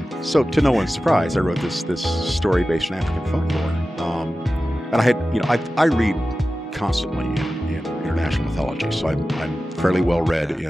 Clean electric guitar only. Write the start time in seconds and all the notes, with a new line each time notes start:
0.59 B3 C#4 G#4
2.04 muted clean electric guitar stroke
2.29 muted clean electric guitar stroke
2.52 D#4 F#4 G#4
3.00 G#5, muted clean electric guitar stroke
3.25 D#4 F#4 G#4
3.49 E5
3.74 D#5
3.98 C#5
4.45 D#4 E4 B4
5.91 D#4 F#4 G#4
6.88 muted clean electric guitar stroke
7.12 D#4 F#4 G#4
8.33 C#4 G#4 B4
9.79 muted clean electric guitar stroke
10.03 muted clean electric guitar stroke
10.26 D#4 F#4 G#4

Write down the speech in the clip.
so, to no one's surprise, I wrote this this story based on African folklore. Um, and I had, you know, I I read constantly in in international mythology, so I'm I'm fairly well read yeah.